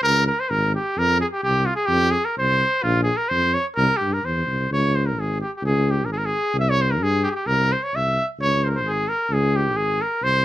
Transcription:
0.03 C#2 A#4
0.27 A#4
0.40 C5
0.49 G#1 A#4
0.75 G4
0.96 F2 A#4
1.21 G#4
1.33 G4
1.43 C2 G4
1.66 F4
1.76 G#4
1.86 F2 G4
2.11 G#4
2.25 A#4
2.38 C2 C5
2.83 A#1 F4
3.03 G#4
3.17 A#4
3.29 F2 C5
3.54 C#5
3.76 C2 A#4
3.97 G4
4.01 G2
4.13 A#4
4.24 E2 C5
4.46 C2
4.71 C#2 C#5
4.95 C5
5.06 A#4
5.16 G#1 G#4
5.41 G4
5.57 G4
5.63 C#2 G#4
5.91 G4
6.05 G#1 A#4
6.13 G#4
6.18 A#4
6.26 G#4
6.54 C2
6.60 E5
6.70 C#5
6.81 C5
6.91 A#4
7.00 G2 G#4
7.24 G4 G#4
7.31 G4
7.47 C2 A#4
7.72 C5
7.83 C#5
7.94 C2 E5
8.39 C#2 C#5
8.64 A#4 C5
8.76 C5
8.83 G#1
8.88 G#4
9.08 A#4
9.30 C#2 G#4
9.56 G4
9.75 G#1 G#4
10.02 A#4
10.22 C2 C5

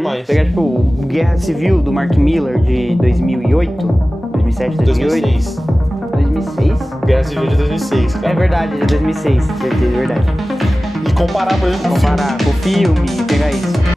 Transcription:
0.31 D#3, kick
0.42 F3
0.54 G3, open hi-hat
0.65 A#3
0.76 D#4, kick
0.87 A#3
0.98 G3, open hi-hat
1.10 F3
1.21 D#3, kick
1.32 F3
1.43 G3, open hi-hat
1.54 A#3
1.65 D#4, kick
1.77 A#3
1.88 G3, open hi-hat
1.99 F3, closed hi-hat
2.10 D#3, kick
2.21 F3
2.33 G3, open hi-hat
2.44 A#3
2.55 D#4, kick
2.66 A#3
2.77 G3, open hi-hat
2.89 F3, closed hi-hat
3.00 D#3, kick
3.11 F3
3.22 G3, open hi-hat
3.33 A#3
3.45 D#4, kick
3.56 A#3, closed hi-hat
3.67 G3, open hi-hat
3.78 F3
3.89 C3, kick
4.01 D#3
4.12 G3, open hi-hat
4.23 A#3
4.34 C4, kick
4.45 A#3
4.57 G3, open hi-hat
4.68 D#3, closed hi-hat
4.79 C3, kick
4.90 D#3
5.01 G3, open hi-hat
5.12 A#3, closed hi-hat
5.24 C4, kick, closed hi-hat
5.35 A#3, closed hi-hat
5.46 G3, open hi-hat
5.57 D#3, closed hi-hat
5.68 C3, kick, closed hi-hat
5.80 D#3, closed hi-hat
5.91 G3, open hi-hat
6.02 A#3, closed hi-hat
6.13 C4, kick, closed hi-hat
6.24 A#3, closed hi-hat
6.36 G3, open hi-hat
6.47 D#3, closed hi-hat
6.58 C3, kick, closed hi-hat
6.69 D#3
6.80 C4, open hi-hat
6.92 C3, closed hi-hat
7.03 C3, kick, closed hi-hat
7.14 D#3, closed hi-hat
7.25 D#3, open hi-hat
7.36 D#3, closed hi-hat
7.48 C3, kick, closed hi-hat
7.59 D#3, closed hi-hat
7.70 G#3, open hi-hat
7.81 C4, closed hi-hat
7.92 D#4, kick, snare, closed hi-hat
8.04 C4, closed hi-hat
8.15 G#3, open hi-hat
8.26 D#3, closed hi-hat
8.37 C3, kick, closed hi-hat
8.48 D#3, closed hi-hat
8.59 G#3, open hi-hat
8.71 C4, closed hi-hat
8.82 D#4, kick, snare, closed hi-hat
8.93 C4, closed hi-hat
9.04 G#3, open hi-hat
9.16 D#3, closed hi-hat
9.27 C3, kick, closed hi-hat
9.38 D#3, closed hi-hat
9.49 G#3, open hi-hat
9.60 C4, closed hi-hat
9.71 D#4, kick, snare, closed hi-hat
9.83 C4, closed hi-hat
9.94 G#3, open hi-hat
10.05 D#3, closed hi-hat
10.16 C3, kick, closed hi-hat
10.27 D#3, closed hi-hat
10.39 G#3, open hi-hat
10.50 C4, closed hi-hat
10.61 D#4, kick, snare, closed hi-hat
10.72 C4, closed hi-hat
10.83 G#3, open hi-hat
10.95 D#3, closed hi-hat
11.06 D#3, kick, closed hi-hat
11.17 F3, closed hi-hat
11.28 G3, open hi-hat
11.39 A#3, closed hi-hat
11.51 D#4, kick, snare, closed hi-hat
11.62 A#3, closed hi-hat
11.73 G3, open hi-hat
11.84 F3, closed hi-hat
11.95 D#3, kick, closed hi-hat
12.07 F3, closed hi-hat
12.18 G3, open hi-hat
12.29 A#3, closed hi-hat
12.40 D#4, kick, snare, closed hi-hat
12.51 A#3, closed hi-hat
12.62 G3, open hi-hat
12.74 F3, closed hi-hat
12.85 D#3, kick, closed hi-hat
12.96 F3, closed hi-hat
13.07 G3, open hi-hat
13.18 A#3, closed hi-hat
13.30 D#4, kick, snare, closed hi-hat
13.41 A#3, closed hi-hat
13.52 G3, open hi-hat
13.63 F3, closed hi-hat
13.74 D#3, kick, closed hi-hat, reverse cymbal
13.86 F3, closed hi-hat

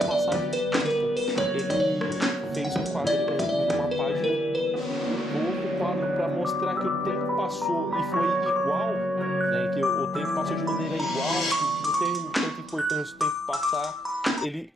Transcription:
Already playing: D3 G3 B3 D4 G4 B4 D5
0.01 G1 E5, kick, closed hi-hat
0.11 D5
0.22 G2
0.30 G1 G3 G4 B4, kick, closed hi-hat
0.34 D5
0.53 B4, closed hi-hat
0.72 G1 G3 B3 G4, snare, clap, closed hi-hat
0.76 D5, closed hi-hat
0.86 A#4, closed hi-hat
0.91 closed hi-hat
1.17 B4, open hi-hat
1.28 snare
1.35 F#1 C#3 F#3 A#3 F#4 A#4 C#5, kick, closed hi-hat
1.40 C#5
1.59 closed hi-hat
1.70 F#1 D5, kick, closed hi-hat
1.80 C#5
1.99 A#2 F#3 F#4 A#4, cross-stick
2.03 C#5
2.12 closed hi-hat
2.21 snare, clap, closed hi-hat
2.43 F#1
2.55 closed hi-hat
2.65 F#2 F#5
2.76 A#1, kick
2.86 closed hi-hat
2.97 A#2
3.04 D3 E3 G3 B3 E4 G4 D5, closed hi-hat
3.09 D5
3.28 cross-stick
3.39 E1 E5, kick, closed hi-hat
3.49 D5
3.60 B1
3.68 E2 E3 E4 G4, kick, closed hi-hat
3.72 D5
3.91 B4
4.10 E3 E4 G4
4.15 D5
4.24 A#4
4.55 B4
4.73 D3 F#3 B3 D4 F#4 C#5 C#6, downlifter
4.78 D5
5.05 B3 F#4 C#5 D6
5.10 D5
5.18 C#6
5.37 B3 F#4 C#5
5.41 D5
5.79 B3 F#4 C#5
5.84 D5
6.02 F#6
6.45 D3 G3 G4 D6
6.75 G3 G4 B4 E6
6.80 D5
6.87 D6
7.06 G3 G4 B4
7.10 D5
7.29 B5
7.62 A#5
7.91 G3 G4 B4 B5
7.95 D5
8.11 C#3 F#3 A#3 F#4 A#4 C#6
8.16 C#5
8.44 F#3 F#4 A#4 D6
8.48 C#5
8.56 C#6
8.75 F#3 F#4 A#4
8.79 C#5
9.17 F#3 F#4 A#4
9.22 C#5
9.41 F#6
9.83 D3 G3 B3 E4 D6
10.13 E3 E4 G4 E6
10.18 D5
10.25 D6
10.44 E3 E4 G4
10.49 D5
10.67 B5, reverse cymbal
11.00 A#5
11.28 E3 E4 G4 B5
11.33 D5
11.52 C#6, closed hi-hat, crash
11.84 D6, closed hi-hat
11.94 C#6, closed hi-hat
12.05 closed hi-hat
12.15 closed hi-hat
12.36 snare, clap, closed hi-hat
12.69 closed hi-hat
12.78 F#6
12.90 closed hi-hat
13.21 D6, closed hi-hat
13.53 E6, closed hi-hat
13.63 D6, closed hi-hat
13.69 closed hi-hat
13.74 closed hi-hat
13.79 closed hi-hat
13.84 closed hi-hat
14.05 B5
14.26 snare, clap, closed hi-hat
14.38 A#5, closed hi-hat

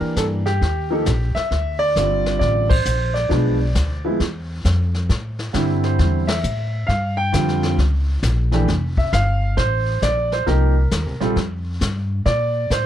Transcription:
Already playing: E3 A#3 D4 G4 A#4
0.01 muted upright bass stroke
0.16 G2 A4, kick, snare, hi-hat pedal
0.46 G4, snare
0.61 D#2, brush sweep, kick, snare
0.90 F3 A#3 D#4 A4
1.06 A#1, kick, snare, hi-hat pedal
1.35 E5, muted upright bass stroke, snare
1.51 D2, brush sweep, kick, snare
1.79 D5
1.96 G1 D3 G3 C4 F4, kick, snare, hi-hat pedal
2.26 snare
2.39 A1 D5, brush sweep, kick, snare
2.69 C5, kick, ride
2.85 A#1, hi-hat pedal
3.14 D5, snare
3.29 B1 F3 G#3 B3 D4, brush sweep, kick, snare
3.75 D2, kick, snare, hi-hat pedal
4.05 F3 G#3 B3 E4
4.20 E2, brush sweep, kick, snare
4.65 F2, kick, snare, hi-hat pedal
4.94 snare
5.09 A2, brush sweep, kick, snare
5.39 snare
5.53 G2 D3 G3 C4 E4, kick, snare, hi-hat pedal
5.84 C5, snare
5.99 E2, brush sweep, kick, snare
6.27 E5, snare, ride
6.44 A2, hi-hat pedal
6.87 G2 F5, brush sweep, kick, snare
7.17 G5
7.32 F2 D3 G3 C4 F4, kick, snare, hi-hat pedal
7.49 snare
7.63 snare
7.78 C#2, brush sweep, kick, snare
8.23 A#1, kick, snare, hi-hat pedal
8.52 E3 A3 D4 G4, snare
8.68 F1, brush sweep, kick, snare
8.97 E5, kick
9.13 G1 F5, kick, snare, hi-hat pedal
9.57 A1 C5, brush sweep, kick, snare
10.02 A#1 D5, kick, snare, hi-hat pedal
10.32 C5, snare
10.46 C2 F3 A#3 D#4 G4 A#4, brush sweep, kick, snare
10.91 D#2, kick, snare, hi-hat pedal
11.06 C2
11.20 A#1 G3 C4 F4 A4, snare
11.36 F2, brush sweep, kick, snare
11.81 G2, kick, snare, hi-hat pedal
12.26 A#2 D5, brush sweep, kick, snare
12.70 A2 C5, kick, snare, hi-hat pedal

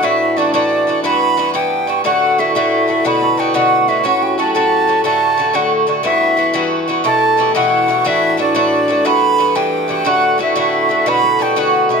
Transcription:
Already playing: A3 B3 D4 F#4 A4
0.03 A2 E3 D4 E4 F#4 E5
0.37 A2 E3 D4 F#4 D5
0.53 A2 E3 D4 F#4 D5
0.87 A2 E3 D4 F#4
1.03 G2 E3 B3 F#4 B4 B5
1.37 G2 E3 B3 F#4
1.54 G2 E3 B3 G4 G5
1.87 G2 E3 B3 F#4
2.04 A2 D3 A3 F#4 F#5
2.38 A2 D3 A3 E4 F#4 E5
2.55 A2 D3 A3 E4 F#4 E5
2.88 A2 D3 A3 F#4 A4
3.05 B2 D3 B3 F#4 B4 B5
3.22 A4
3.37 B2 D3 B3 F#4 G5
3.54 B2 D3 B3 F#4 F#5
3.66 F#4
3.77 F#4
3.88 B2 D3 B3 E4 F#4 E5
4.04 A2 F#3 C#4 F#4 F#5
4.22 G4 G5
4.38 A2 F#3 C#4 F#4 A4 A5
4.54 A2 F#3 C#4 F#4 A4 A5
4.88 A2 F#3 C#4 F#4
5.04 A2 D3 A3 F#4 A4 A5
5.38 A2 D3 A3 F#4
5.53 A2 D3 A3 F#4 F#5
5.87 A2 D3 A3 F#4
6.03 G2 E3 B3 E4 F#4 E5
6.37 G2 E3 B3 F#4
6.54 G2 E3 B3 F#4
6.88 G2 E3 B3 F#4
7.04 B2 E3 A3 E4 A4 A5
7.37 B2 E3 A3 E4 G4
7.55 B2 E3 A3 E4 F#4 F#5
7.88 B2 E3 A3 E4
8.04 A2 E3 D4 E4 F#4 E5
8.37 A2 E3 D4 F#4 D5
8.55 A2 E3 D4 F#4 D5
8.88 A2 E3 D4 F#4 A4
9.05 G2 E3 B3 F#4 B4 B5
9.38 G2 E3 B3 F#4
9.55 G2 E3 B3 G4 G5
9.88 G2 E3 B3 F#4 G4
10.05 A2 D3 A3 F#4 F#5
10.38 A2 D3 A3 E4 F#4
10.42 E5
10.55 A2 D3 A3 E4 F#4 E5
10.89 A2 D3 A3 F#4
11.06 B2 D3 B3 F#4 B4 B5
11.23 A4
11.39 B2 D3 B3 F#4 G4 G5
11.56 B2 D3 B3 F#4 F#5
11.89 B2 D3 B3 E4 F#4 E5

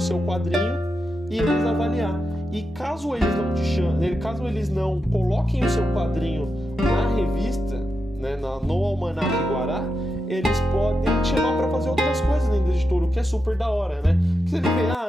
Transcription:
Already playing: F2 F3 C4 G#4
0.54 F4 D5
1.39 E2 E3
1.43 G#3 D4
1.50 F#4
3.21 D#2 G3 C4 F4
4.12 D2
5.03 A#1
5.62 G3 C4 F4
6.79 G1 G3 C#4
6.86 F4 A#4
8.63 F#1
9.22 F#3 C4
9.29 E4 A#4
10.14 muted upright bass stroke
10.44 F1 C4 G#4
11.06 F3 A#3 D#4 G#4
11.33 D#2 D#4 A#4
11.98 C4 G#4
12.23 C2
14.04 F2
14.64 F3 A#3 D#4 G#4

